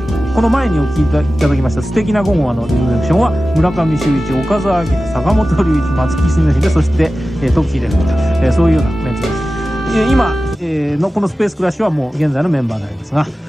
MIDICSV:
0, 0, Header, 1, 5, 480
1, 0, Start_track
1, 0, Key_signature, -1, "minor"
1, 0, Tempo, 869565
1, 50, Time_signature, 6, 3, 24, 8
1, 5830, End_track
2, 0, Start_track
2, 0, Title_t, "Tenor saxophone"
2, 0, Program_c, 0, 66
2, 0, Note_on_c, 0, 67, 90
2, 59, Note_off_c, 0, 67, 0
2, 65, Note_on_c, 0, 67, 99
2, 995, Note_off_c, 0, 67, 0
2, 1501, Note_on_c, 0, 64, 91
2, 1980, Note_on_c, 0, 69, 117
2, 1989, Note_off_c, 0, 64, 0
2, 2707, Note_on_c, 0, 64, 89
2, 2715, Note_off_c, 0, 69, 0
2, 2938, Note_off_c, 0, 64, 0
2, 2952, Note_on_c, 0, 62, 91
2, 3879, Note_off_c, 0, 62, 0
2, 4406, Note_on_c, 0, 64, 101
2, 4878, Note_on_c, 0, 69, 101
2, 4886, Note_off_c, 0, 64, 0
2, 5117, Note_on_c, 0, 67, 122
2, 5125, Note_off_c, 0, 69, 0
2, 5830, Note_off_c, 0, 67, 0
2, 5830, End_track
3, 0, Start_track
3, 0, Title_t, "FM electric piano"
3, 0, Program_c, 1, 5
3, 0, Control_c, 1, 64, 127
3, 23, Note_on_c, 1, 48, 66
3, 38, Note_on_c, 1, 58, 59
3, 52, Note_on_c, 1, 62, 61
3, 58, Control_c, 1, 64, 0
3, 62, Note_on_c, 1, 63, 61
3, 78, Note_on_c, 1, 65, 76
3, 144, Control_c, 1, 64, 127
3, 1010, Note_on_c, 1, 82, 72
3, 1233, Note_off_c, 1, 82, 0
3, 1247, Note_on_c, 1, 77, 69
3, 1454, Note_off_c, 1, 48, 0
3, 1457, Note_on_c, 1, 50, 61
3, 1462, Note_off_c, 1, 58, 0
3, 1469, Note_off_c, 1, 62, 0
3, 1469, Note_on_c, 1, 57, 57
3, 1471, Note_off_c, 1, 77, 0
3, 1474, Note_off_c, 1, 63, 0
3, 1480, Note_on_c, 1, 60, 59
3, 1482, Note_off_c, 1, 65, 0
3, 1489, Note_on_c, 1, 64, 60
3, 1497, Control_c, 1, 64, 0
3, 1500, Note_on_c, 1, 53, 59
3, 1512, Note_on_c, 1, 66, 58
3, 1537, Note_off_c, 1, 66, 0
3, 1547, Note_on_c, 1, 67, 70
3, 1601, Control_c, 1, 64, 127
3, 2891, Note_off_c, 1, 50, 0
3, 2897, Note_off_c, 1, 57, 0
3, 2903, Note_off_c, 1, 60, 0
3, 2904, Note_on_c, 1, 48, 68
3, 2907, Note_off_c, 1, 64, 0
3, 2913, Note_off_c, 1, 53, 0
3, 2918, Note_on_c, 1, 58, 58
3, 2933, Note_on_c, 1, 62, 60
3, 2937, Note_off_c, 1, 67, 0
3, 2938, Control_c, 1, 64, 0
3, 2945, Note_on_c, 1, 60, 59
3, 2958, Note_on_c, 1, 65, 72
3, 3031, Control_c, 1, 64, 127
3, 4335, Note_off_c, 1, 48, 0
3, 4342, Note_off_c, 1, 58, 0
3, 4346, Note_on_c, 1, 50, 66
3, 4349, Note_off_c, 1, 62, 0
3, 4356, Note_off_c, 1, 60, 0
3, 4357, Note_on_c, 1, 57, 61
3, 4362, Note_off_c, 1, 65, 0
3, 4367, Note_on_c, 1, 60, 59
3, 4377, Control_c, 1, 64, 0
3, 4378, Note_on_c, 1, 64, 65
3, 4390, Note_on_c, 1, 53, 63
3, 4399, Note_on_c, 1, 67, 76
3, 4460, Control_c, 1, 64, 127
3, 5776, Note_off_c, 1, 50, 0
3, 5781, Note_off_c, 1, 57, 0
3, 5787, Note_off_c, 1, 60, 0
3, 5790, Note_on_c, 1, 48, 65
3, 5792, Note_off_c, 1, 64, 0
3, 5798, Note_off_c, 1, 53, 0
3, 5801, Note_on_c, 1, 58, 61
3, 5802, Note_off_c, 1, 67, 0
3, 5817, Control_c, 1, 64, 0
3, 5830, Note_off_c, 1, 48, 0
3, 5830, Note_off_c, 1, 58, 0
3, 5830, End_track
4, 0, Start_track
4, 0, Title_t, "Analog synth bass"
4, 0, Program_c, 2, 38
4, 50, Note_on_c, 2, 36, 107
4, 508, Note_off_c, 2, 36, 0
4, 535, Note_on_c, 2, 38, 99
4, 991, Note_off_c, 2, 38, 0
4, 1008, Note_on_c, 2, 34, 82
4, 1227, Note_off_c, 2, 34, 0
4, 1251, Note_on_c, 2, 37, 95
4, 1468, Note_off_c, 2, 37, 0
4, 1489, Note_on_c, 2, 38, 112
4, 1947, Note_off_c, 2, 38, 0
4, 1973, Note_on_c, 2, 33, 93
4, 2690, Note_on_c, 2, 35, 82
4, 2699, Note_off_c, 2, 33, 0
4, 2908, Note_off_c, 2, 35, 0
4, 2931, Note_on_c, 2, 36, 99
4, 3389, Note_off_c, 2, 36, 0
4, 3415, Note_on_c, 2, 38, 89
4, 3870, Note_off_c, 2, 38, 0
4, 3892, Note_on_c, 2, 34, 88
4, 4109, Note_off_c, 2, 34, 0
4, 4132, Note_on_c, 2, 37, 95
4, 4349, Note_off_c, 2, 37, 0
4, 4372, Note_on_c, 2, 38, 112
4, 4829, Note_off_c, 2, 38, 0
4, 4856, Note_on_c, 2, 33, 93
4, 5577, Note_on_c, 2, 35, 87
4, 5586, Note_off_c, 2, 33, 0
4, 5792, Note_off_c, 2, 35, 0
4, 5830, End_track
5, 0, Start_track
5, 0, Title_t, "Drums"
5, 46, Note_on_c, 9, 36, 109
5, 48, Note_on_c, 9, 42, 75
5, 102, Note_off_c, 9, 36, 0
5, 103, Note_off_c, 9, 42, 0
5, 290, Note_on_c, 9, 42, 49
5, 346, Note_off_c, 9, 42, 0
5, 529, Note_on_c, 9, 42, 67
5, 532, Note_on_c, 9, 36, 82
5, 584, Note_off_c, 9, 42, 0
5, 588, Note_off_c, 9, 36, 0
5, 768, Note_on_c, 9, 42, 75
5, 778, Note_on_c, 9, 38, 104
5, 823, Note_off_c, 9, 42, 0
5, 833, Note_off_c, 9, 38, 0
5, 1010, Note_on_c, 9, 42, 50
5, 1065, Note_off_c, 9, 42, 0
5, 1243, Note_on_c, 9, 42, 73
5, 1248, Note_on_c, 9, 36, 91
5, 1299, Note_off_c, 9, 42, 0
5, 1303, Note_off_c, 9, 36, 0
5, 1486, Note_on_c, 9, 36, 112
5, 1486, Note_on_c, 9, 42, 74
5, 1541, Note_off_c, 9, 36, 0
5, 1541, Note_off_c, 9, 42, 0
5, 1728, Note_on_c, 9, 42, 48
5, 1783, Note_off_c, 9, 42, 0
5, 1966, Note_on_c, 9, 42, 64
5, 1971, Note_on_c, 9, 36, 90
5, 2021, Note_off_c, 9, 42, 0
5, 2027, Note_off_c, 9, 36, 0
5, 2206, Note_on_c, 9, 42, 79
5, 2216, Note_on_c, 9, 38, 112
5, 2261, Note_off_c, 9, 42, 0
5, 2271, Note_off_c, 9, 38, 0
5, 2448, Note_on_c, 9, 42, 51
5, 2503, Note_off_c, 9, 42, 0
5, 2685, Note_on_c, 9, 42, 70
5, 2688, Note_on_c, 9, 36, 91
5, 2740, Note_off_c, 9, 42, 0
5, 2743, Note_off_c, 9, 36, 0
5, 2925, Note_on_c, 9, 42, 73
5, 2927, Note_on_c, 9, 36, 108
5, 2980, Note_off_c, 9, 42, 0
5, 2982, Note_off_c, 9, 36, 0
5, 3170, Note_on_c, 9, 42, 49
5, 3225, Note_off_c, 9, 42, 0
5, 3410, Note_on_c, 9, 42, 69
5, 3413, Note_on_c, 9, 36, 91
5, 3465, Note_off_c, 9, 42, 0
5, 3468, Note_off_c, 9, 36, 0
5, 3650, Note_on_c, 9, 42, 72
5, 3660, Note_on_c, 9, 38, 113
5, 3705, Note_off_c, 9, 42, 0
5, 3716, Note_off_c, 9, 38, 0
5, 3890, Note_on_c, 9, 42, 53
5, 3946, Note_off_c, 9, 42, 0
5, 4127, Note_on_c, 9, 42, 69
5, 4130, Note_on_c, 9, 36, 87
5, 4182, Note_off_c, 9, 42, 0
5, 4185, Note_off_c, 9, 36, 0
5, 4367, Note_on_c, 9, 42, 75
5, 4368, Note_on_c, 9, 36, 109
5, 4423, Note_off_c, 9, 36, 0
5, 4423, Note_off_c, 9, 42, 0
5, 4608, Note_on_c, 9, 42, 50
5, 4664, Note_off_c, 9, 42, 0
5, 4850, Note_on_c, 9, 42, 65
5, 4854, Note_on_c, 9, 36, 89
5, 4905, Note_off_c, 9, 42, 0
5, 4909, Note_off_c, 9, 36, 0
5, 5088, Note_on_c, 9, 42, 76
5, 5098, Note_on_c, 9, 38, 120
5, 5143, Note_off_c, 9, 42, 0
5, 5153, Note_off_c, 9, 38, 0
5, 5330, Note_on_c, 9, 42, 52
5, 5386, Note_off_c, 9, 42, 0
5, 5572, Note_on_c, 9, 42, 72
5, 5573, Note_on_c, 9, 36, 89
5, 5627, Note_off_c, 9, 42, 0
5, 5628, Note_off_c, 9, 36, 0
5, 5811, Note_on_c, 9, 36, 109
5, 5830, Note_off_c, 9, 36, 0
5, 5830, End_track
0, 0, End_of_file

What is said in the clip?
この前にお聴きいただきました素敵な午後のリズムセクションは村上修一岡澤明坂本龍一松木常秀そして、えー、時秀と、え、そういうようなメンツです。今、えー、のこのスペースクラッシュはもう現在のメンバーでありますが、